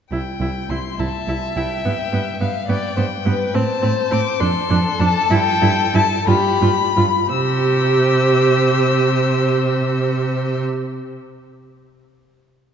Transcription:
0.11 0.19 C2 soft
0.11 0.20 E4 soft
0.11 0.71 G5 medium
0.40 0.48 C2 soft
0.40 0.49 E4 soft
0.70 0.78 C2 soft
0.70 0.79 E4 soft
0.70 1.01 C6 medium
0.99 1.07 C2 soft
0.99 1.08 E4 soft
0.99 2.65 E5 medium
0.99 1.58 A5 medium
1.28 1.36 C2 soft
1.28 1.36 E4 soft
1.56 1.65 C2 soft
1.56 1.65 E4 soft
1.56 1.84 G5 medium
1.84 1.93 G2 soft
1.84 1.93 B3 soft
1.84 2.40 G5 medium
2.13 2.21 G2 soft
2.13 2.21 B3 soft
2.41 2.49 G2 soft
2.41 2.49 B3 soft
2.41 2.71 F5 medium
2.69 2.77 G2 soft
2.69 2.77 B3 soft
2.69 2.96 D5 medium
2.69 3.56 G5 medium
2.97 3.05 G2 medium
2.97 3.05 B3 soft
2.97 3.05 C5 soft
3.26 3.34 G2 medium
3.26 3.34 B3 soft
3.26 3.57 B4 medium
3.54 3.62 A2 medium
3.54 3.62 C4 medium
3.54 4.42 C5 medium
3.54 4.13 A5 medium
3.82 3.91 A2 medium
3.82 3.90 C4 soft
4.11 4.20 A2 medium
4.11 4.19 C4 medium
4.11 4.41 D6 medium
4.40 4.48 F2 medium
4.40 4.48 D4 medium
4.40 6.30 A4 medium
4.40 5.01 C6 medium
4.70 4.78 F2 medium
4.70 4.78 D4 medium
5.00 5.08 F2 medium
5.00 5.08 D4 medium
5.00 5.33 A5 medium
5.30 5.38 G2 medium
5.30 5.38 E4 medium
5.30 5.97 G5 loud
5.62 5.70 G2 medium
5.62 5.70 E4 medium
5.94 6.02 G2 medium
5.94 6.02 E4 medium
5.94 6.27 A5 loud
6.27 6.35 G2 medium
6.27 6.35 F4 medium
6.27 6.80 G4 medium
6.27 7.30 B5 loud
6.61 6.69 G2 medium
6.61 6.70 F4 medium
6.97 7.05 G2 medium
6.97 7.05 F4 medium
7.31 10.63 C3 medium
7.31 10.63 G4 medium
7.31 10.63 C5 medium
7.31 10.63 E6 medium

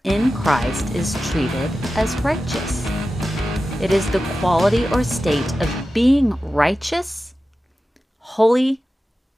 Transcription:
0.09 0.23 C#1 medium
0.09 0.26 C#2 medium
0.09 0.26 G#2 loud
0.09 0.26 C#3 loud
0.09 kick loud
0.09 open hi-hat medium
0.27 0.40 A#1 medium
0.27 0.42 C#2 medium
0.27 0.43 G#2 medium
0.44 0.58 C#1 medium
0.44 0.60 C#2 medium
0.44 0.60 G#2 medium
0.44 snare medium
0.44 open hi-hat medium
0.62 0.75 C#1 medium
0.62 0.78 C#2 medium
0.62 0.79 G#2 medium
0.62 0.79 C#3 medium
0.62 kick medium
0.80 0.93 A#1 medium
0.80 0.95 C#2 medium
0.80 0.95 G#2 medium
0.80 kick loud
0.80 open hi-hat medium
0.96 1.10 C#1 medium
0.96 1.12 C#2 medium
0.96 1.12 G#2 medium
1.13 1.27 C#1 medium
1.13 1.30 C#2 medium
1.13 1.30 G#2 loud
1.13 1.31 C#3 loud
1.13 snare loud
1.13 open hi-hat medium
1.31 1.45 E1 medium
1.31 1.47 E2 loud
1.31 1.48 B2 medium
1.31 1.48 E3 medium
1.31 kick loud
1.49 1.62 E1 medium
1.49 1.65 E2 loud
1.49 1.65 B2 medium
1.49 1.66 E3 loud
1.49 open hi-hat soft
1.66 1.79 C#1 medium
1.66 1.82 E2 medium
1.66 1.82 B2 medium
1.83 1.96 E1 medium
1.83 1.98 E2 medium
1.83 1.99 B2 medium
1.83 snare loud
1.83 open hi-hat medium
2.00 2.14 E1 medium
2.00 2.16 E2 medium
2.00 2.16 B2 loud
2.00 2.17 E3 medium
2.00 kick medium
2.17 2.31 C#1 medium
2.17 2.32 E2 medium
2.17 2.33 B2 medium
2.17 kick loud
2.17 open hi-hat soft
2.34 2.48 E1 medium
2.34 2.49 E2 medium
2.34 2.50 B2 medium
2.50 2.65 E1 medium
2.50 2.67 E2 loud
2.50 2.68 B2 loud
2.50 2.68 E3 loud
2.50 snare loud
2.50 open hi-hat soft
2.69 2.83 E1 medium
2.69 2.84 E2 medium
2.69 2.85 B2 medium
2.69 kick medium
2.84 3.00 G#1 medium
2.84 3.01 G#2 medium
2.84 3.01 D#3 loud
2.84 3.03 G#3 loud
2.84 kick loud
2.84 open hi-hat medium
3.02 3.18 F#1 loud
3.02 3.19 G#2 medium
3.02 3.19 D#3 medium
3.20 3.35 G#1 medium
3.20 3.35 G#2 medium
3.20 3.36 D#3 medium
3.20 snare loud
3.20 open hi-hat medium
3.36 3.52 G#1 medium
3.36 3.53 G#2 medium
3.36 3.53 D#3 medium
3.36 3.54 G#3 medium
3.36 kick medium
3.54 3.69 F#1 medium
3.54 3.70 G#2 medium
3.54 3.70 D#3 medium
3.54 kick loud
3.54 open hi-hat medium
3.71 3.86 G#1 medium
3.71 3.88 G#2 medium
3.71 3.88 D#3 medium
3.89 4.03 G#1 loud
3.89 4.06 G#2 loud
3.89 4.06 D#3 loud
3.89 4.06 G#3 loud
3.89 snare loud
3.89 open hi-hat medium
4.06 4.21 D#1 medium
4.06 4.23 D#2 medium
4.06 4.23 A#2 loud
4.06 4.24 D#3 medium
4.06 kick medium
4.24 4.38 D#1 medium
4.24 4.40 D#2 medium
4.24 4.40 A#2 loud
4.24 4.41 D#3 medium
4.24 open hi-hat medium
4.41 4.55 C#1 medium
4.41 4.57 D#2 medium
4.41 4.57 A#2 medium
4.58 4.72 D#1 medium
4.58 4.75 D#2 medium
4.58 4.75 A#2 medium
4.58 snare loud
4.58 open hi-hat soft
4.76 4.90 D#1 medium
4.76 4.91 D#2 loud
4.76 4.92 A#2 loud
4.76 4.93 D#3 loud
4.76 kick medium
4.93 5.07 C#1 medium
4.93 5.09 D#2 medium
4.93 5.09 A#2 medium
4.93 kick loud
4.93 open hi-hat medium
5.11 5.24 D#1 medium
5.11 5.26 D#2 medium
5.11 5.26 A#2 medium
5.27 5.41 D#1 medium
5.27 5.44 D#2 medium
5.27 5.44 A#2 loud
5.27 5.44 D#3 loud
5.27 snare medium
5.46 5.59 D#1 medium
5.46 5.61 D#2 medium
5.46 5.61 A#2 medium
5.46 floor tom medium
5.62 5.79 C#1 medium
5.62 5.76 C#2 loud
5.62 5.76 G#2 loud
5.62 5.77 C#3 loud
5.62 kick medium
5.62 crash medium

